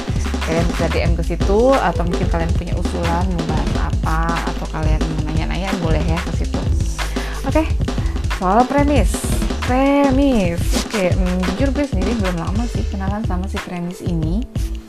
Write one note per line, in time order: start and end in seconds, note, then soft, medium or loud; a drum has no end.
0.08 snare medium
0.16 0.50 C#2 medium
0.16 ride medium
0.26 snare medium
0.34 snare loud
0.34 ride medium
0.52 snare medium
0.52 ride medium
0.57 snare medium
0.57 ride medium
0.61 0.79 G#1 medium
0.61 snare loud
0.61 ride medium
0.69 snare loud
0.69 ride medium
0.79 0.89 B1 loud
0.79 snare medium
0.79 ride medium
0.83 1.04 D#2 medium
0.83 snare medium
0.83 ride medium
0.87 ride medium
0.97 kick loud
1.05 2.04 G#1 loud
1.05 kick loud
1.05 ride medium
1.24 ride medium
1.41 snare loud
1.41 ride medium
1.59 ride medium
1.69 snare soft
1.77 ride medium
1.95 kick loud
1.95 ride medium
2.05 2.84 G#1 medium
2.13 snare loud
2.13 ride medium
2.23 snare soft
2.31 ride medium
2.41 snare soft
2.49 kick loud
2.49 ride medium
2.67 ride medium
2.77 ride soft
2.85 snare loud
2.85 ride medium
2.95 snare medium
3.03 3.38 C#2 medium
3.03 ride medium
3.13 snare medium
3.21 kick loud
3.21 ride medium
3.31 ride soft
3.39 snare loud
3.39 ride medium
3.49 3.59 G#1 medium
3.49 snare loud
3.49 ride medium
3.57 3.77 D#1 loud
3.57 snare loud
3.57 ride medium
3.67 snare loud
3.67 ride medium
3.75 3.91 D#2 medium
3.75 snare loud
3.75 ride medium
3.93 4.91 G#1 loud
3.93 kick loud
3.93 ride medium
4.11 ride medium
4.29 snare loud
4.29 ride medium
4.47 snare loud
4.47 ride medium
4.57 snare soft
4.65 ride medium
4.83 kick loud
4.83 ride medium
4.93 5.71 G#1 medium
5.01 snare loud
5.01 ride medium
5.11 snare soft
5.19 ride medium
5.29 snare soft
5.37 kick loud
5.37 ride medium
5.55 ride medium
5.64 ride soft
5.73 snare loud
5.73 ride medium
5.82 snare medium
5.91 6.25 C#2 medium
5.91 ride medium
6.00 snare medium
6.08 kick loud
6.08 ride medium
6.18 ride soft
6.27 snare medium
6.27 ride medium
6.44 ride medium
6.54 6.62 F#1 loud
6.54 snare loud
6.62 6.79 D#2 loud
6.62 ride medium
6.72 kick medium
6.80 7.79 G#1 loud
6.80 kick loud
6.80 ride medium
6.98 ride medium
7.16 snare loud
7.16 ride medium
7.34 ride medium
7.44 snare soft
7.52 ride medium
7.70 kick loud
7.70 ride medium
7.80 8.59 G#1 medium
7.88 snare loud
7.88 ride medium
7.98 snare soft
8.06 ride medium
8.16 snare soft
8.24 kick loud
8.24 ride medium
8.42 ride medium
8.52 ride soft
8.60 snare loud
8.60 ride medium
8.70 snare medium
8.78 9.13 C#2 medium
8.78 ride medium
8.88 snare medium
8.96 kick loud
8.96 ride medium
9.06 ride soft
9.14 snare loud
9.14 ride medium
9.24 9.33 G#1 medium
9.24 snare loud
9.24 ride medium
9.32 9.51 D#1 loud
9.32 snare loud
9.32 ride medium
9.42 snare loud
9.42 ride medium
9.50 9.66 D#2 medium
9.50 snare loud
9.50 ride medium
9.68 kick loud
9.68 ride medium
9.86 ride medium
10.04 snare loud
10.04 ride medium
10.22 ride medium
10.32 snare soft
10.40 ride medium
10.58 kick loud
10.58 ride medium
10.76 snare loud
10.76 ride medium
10.86 snare soft
10.94 ride medium
11.04 snare soft
11.12 kick loud
11.12 ride medium
11.30 ride medium
11.40 ride soft
11.48 snare loud
11.48 ride medium
11.58 snare medium
11.66 ride medium
11.75 snare medium
11.84 ride medium
12.02 snare medium
12.02 ride medium
12.06 snare medium
12.06 ride medium
12.11 snare loud
12.11 ride medium
12.20 kick loud
12.20 ride medium
12.37 ride medium
12.47 kick medium
12.47 ride medium
12.55 kick loud
12.55 crash medium